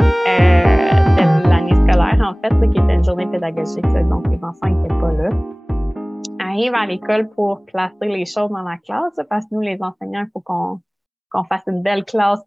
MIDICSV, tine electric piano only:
0, 0, Header, 1, 2, 480
1, 0, Start_track
1, 0, Tempo, 530973
1, 1546, Time_signature, 4, 2, 24, 8
1, 11156, End_track
2, 0, Start_track
2, 0, Title_t, "Tine electric piano"
2, 0, Program_c, 0, 4
2, 344, Note_on_c, 0, 58, 77
2, 345, Note_on_c, 0, 63, 71
2, 347, Note_on_c, 0, 65, 68
2, 349, Note_on_c, 0, 67, 88
2, 531, Note_off_c, 0, 58, 0
2, 532, Note_off_c, 0, 63, 0
2, 532, Note_off_c, 0, 65, 0
2, 533, Note_off_c, 0, 67, 0
2, 582, Note_on_c, 0, 58, 96
2, 584, Note_on_c, 0, 63, 89
2, 586, Note_on_c, 0, 65, 90
2, 587, Note_on_c, 0, 67, 109
2, 770, Note_off_c, 0, 58, 0
2, 771, Note_off_c, 0, 63, 0
2, 772, Note_off_c, 0, 65, 0
2, 772, Note_off_c, 0, 67, 0
2, 956, Note_on_c, 0, 58, 79
2, 956, Note_on_c, 0, 63, 70
2, 959, Note_on_c, 0, 65, 70
2, 961, Note_on_c, 0, 67, 89
2, 1131, Note_off_c, 0, 58, 0
2, 1131, Note_off_c, 0, 63, 0
2, 1132, Note_off_c, 0, 65, 0
2, 1133, Note_off_c, 0, 67, 0
2, 1304, Note_on_c, 0, 58, 81
2, 1306, Note_on_c, 0, 63, 75
2, 1307, Note_on_c, 0, 65, 73
2, 1309, Note_on_c, 0, 67, 86
2, 1491, Note_off_c, 0, 58, 0
2, 1492, Note_off_c, 0, 63, 0
2, 1492, Note_off_c, 0, 65, 0
2, 1493, Note_off_c, 0, 67, 0
2, 1543, Note_on_c, 0, 56, 86
2, 1545, Note_on_c, 0, 60, 77
2, 1547, Note_on_c, 0, 63, 81
2, 1549, Note_on_c, 0, 68, 96
2, 1990, Note_off_c, 0, 56, 0
2, 1991, Note_off_c, 0, 60, 0
2, 1992, Note_off_c, 0, 63, 0
2, 1993, Note_off_c, 0, 68, 0
2, 2264, Note_on_c, 0, 56, 75
2, 2265, Note_on_c, 0, 60, 69
2, 2268, Note_on_c, 0, 63, 66
2, 2270, Note_on_c, 0, 68, 82
2, 2451, Note_off_c, 0, 56, 0
2, 2452, Note_off_c, 0, 60, 0
2, 2453, Note_off_c, 0, 63, 0
2, 2454, Note_off_c, 0, 68, 0
2, 2503, Note_on_c, 0, 56, 94
2, 2505, Note_on_c, 0, 61, 87
2, 2508, Note_on_c, 0, 65, 82
2, 2510, Note_on_c, 0, 68, 101
2, 2690, Note_off_c, 0, 56, 0
2, 2691, Note_off_c, 0, 61, 0
2, 2693, Note_off_c, 0, 65, 0
2, 2694, Note_off_c, 0, 68, 0
2, 2875, Note_on_c, 0, 56, 74
2, 2877, Note_on_c, 0, 61, 67
2, 2879, Note_on_c, 0, 65, 69
2, 2881, Note_on_c, 0, 68, 80
2, 3051, Note_off_c, 0, 56, 0
2, 3052, Note_off_c, 0, 61, 0
2, 3052, Note_off_c, 0, 65, 0
2, 3053, Note_off_c, 0, 68, 0
2, 3224, Note_on_c, 0, 56, 74
2, 3226, Note_on_c, 0, 61, 68
2, 3228, Note_on_c, 0, 65, 66
2, 3229, Note_on_c, 0, 68, 81
2, 3411, Note_off_c, 0, 56, 0
2, 3412, Note_off_c, 0, 61, 0
2, 3413, Note_off_c, 0, 65, 0
2, 3413, Note_off_c, 0, 68, 0
2, 3464, Note_on_c, 0, 58, 83
2, 3465, Note_on_c, 0, 60, 77
2, 3468, Note_on_c, 0, 63, 83
2, 3470, Note_on_c, 0, 67, 95
2, 3910, Note_off_c, 0, 58, 0
2, 3911, Note_off_c, 0, 60, 0
2, 3912, Note_off_c, 0, 63, 0
2, 3913, Note_off_c, 0, 67, 0
2, 4184, Note_on_c, 0, 58, 75
2, 4186, Note_on_c, 0, 63, 68
2, 4187, Note_on_c, 0, 65, 67
2, 4189, Note_on_c, 0, 67, 80
2, 4371, Note_off_c, 0, 58, 0
2, 4372, Note_off_c, 0, 63, 0
2, 4372, Note_off_c, 0, 65, 0
2, 4374, Note_off_c, 0, 67, 0
2, 4423, Note_on_c, 0, 58, 94
2, 4425, Note_on_c, 0, 63, 83
2, 4426, Note_on_c, 0, 65, 84
2, 4428, Note_on_c, 0, 67, 101
2, 4610, Note_off_c, 0, 58, 0
2, 4611, Note_off_c, 0, 63, 0
2, 4612, Note_off_c, 0, 65, 0
2, 4613, Note_off_c, 0, 67, 0
2, 4795, Note_on_c, 0, 58, 72
2, 4797, Note_on_c, 0, 63, 66
2, 4799, Note_on_c, 0, 65, 69
2, 4801, Note_on_c, 0, 67, 81
2, 4970, Note_off_c, 0, 58, 0
2, 4971, Note_off_c, 0, 63, 0
2, 4972, Note_off_c, 0, 65, 0
2, 4973, Note_off_c, 0, 67, 0
2, 5144, Note_on_c, 0, 58, 74
2, 5147, Note_on_c, 0, 63, 71
2, 5148, Note_on_c, 0, 65, 71
2, 5150, Note_on_c, 0, 67, 85
2, 5331, Note_off_c, 0, 58, 0
2, 5332, Note_off_c, 0, 63, 0
2, 5333, Note_off_c, 0, 65, 0
2, 5334, Note_off_c, 0, 67, 0
2, 5385, Note_on_c, 0, 56, 87
2, 5387, Note_on_c, 0, 60, 77
2, 5389, Note_on_c, 0, 63, 77
2, 5391, Note_on_c, 0, 68, 90
2, 5831, Note_off_c, 0, 56, 0
2, 5832, Note_off_c, 0, 60, 0
2, 5833, Note_off_c, 0, 63, 0
2, 5834, Note_off_c, 0, 68, 0
2, 6105, Note_on_c, 0, 56, 74
2, 6107, Note_on_c, 0, 60, 66
2, 6110, Note_on_c, 0, 63, 69
2, 6110, Note_on_c, 0, 68, 83
2, 6291, Note_off_c, 0, 56, 0
2, 6292, Note_off_c, 0, 60, 0
2, 6294, Note_off_c, 0, 63, 0
2, 6294, Note_off_c, 0, 68, 0
2, 6343, Note_on_c, 0, 56, 91
2, 6346, Note_on_c, 0, 61, 84
2, 6348, Note_on_c, 0, 65, 83
2, 6349, Note_on_c, 0, 68, 102
2, 6531, Note_off_c, 0, 56, 0
2, 6532, Note_off_c, 0, 61, 0
2, 6533, Note_off_c, 0, 65, 0
2, 6533, Note_off_c, 0, 68, 0
2, 6716, Note_on_c, 0, 56, 71
2, 6718, Note_on_c, 0, 61, 63
2, 6719, Note_on_c, 0, 65, 64
2, 6721, Note_on_c, 0, 68, 81
2, 6891, Note_off_c, 0, 56, 0
2, 6892, Note_off_c, 0, 61, 0
2, 6892, Note_off_c, 0, 65, 0
2, 6893, Note_off_c, 0, 68, 0
2, 7063, Note_on_c, 0, 56, 71
2, 7065, Note_on_c, 0, 61, 69
2, 7067, Note_on_c, 0, 65, 72
2, 7068, Note_on_c, 0, 68, 83
2, 7250, Note_off_c, 0, 56, 0
2, 7251, Note_off_c, 0, 61, 0
2, 7252, Note_off_c, 0, 65, 0
2, 7253, Note_off_c, 0, 68, 0
2, 7301, Note_on_c, 0, 58, 85
2, 7303, Note_on_c, 0, 60, 78
2, 7305, Note_on_c, 0, 63, 76
2, 7308, Note_on_c, 0, 67, 94
2, 7749, Note_off_c, 0, 58, 0
2, 7750, Note_off_c, 0, 60, 0
2, 7751, Note_off_c, 0, 63, 0
2, 7752, Note_off_c, 0, 67, 0
2, 8024, Note_on_c, 0, 58, 69
2, 8026, Note_on_c, 0, 63, 67
2, 8028, Note_on_c, 0, 65, 67
2, 8029, Note_on_c, 0, 67, 81
2, 8211, Note_off_c, 0, 58, 0
2, 8212, Note_off_c, 0, 63, 0
2, 8213, Note_off_c, 0, 65, 0
2, 8213, Note_off_c, 0, 67, 0
2, 8263, Note_on_c, 0, 58, 88
2, 8264, Note_on_c, 0, 63, 80
2, 8266, Note_on_c, 0, 65, 82
2, 8267, Note_on_c, 0, 67, 96
2, 8450, Note_off_c, 0, 58, 0
2, 8451, Note_off_c, 0, 63, 0
2, 8452, Note_off_c, 0, 65, 0
2, 8452, Note_off_c, 0, 67, 0
2, 8634, Note_on_c, 0, 58, 67
2, 8636, Note_on_c, 0, 63, 65
2, 8638, Note_on_c, 0, 65, 66
2, 8640, Note_on_c, 0, 67, 80
2, 8810, Note_off_c, 0, 58, 0
2, 8811, Note_off_c, 0, 63, 0
2, 8812, Note_off_c, 0, 65, 0
2, 8813, Note_off_c, 0, 67, 0
2, 8983, Note_on_c, 0, 58, 70
2, 8984, Note_on_c, 0, 63, 67
2, 8986, Note_on_c, 0, 65, 65
2, 8988, Note_on_c, 0, 67, 81
2, 9170, Note_off_c, 0, 58, 0
2, 9171, Note_off_c, 0, 63, 0
2, 9172, Note_off_c, 0, 65, 0
2, 9173, Note_off_c, 0, 67, 0
2, 11156, End_track
0, 0, End_of_file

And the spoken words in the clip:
euh, de l'année scolaire, en fait, qui était une journée pédagogique, donc les enfants n'étaient pas là. Arrive à l'école pour placer les choses dans la classe, parce que nous, les enseignants, il faut qu'on qu'on fasse une belle classe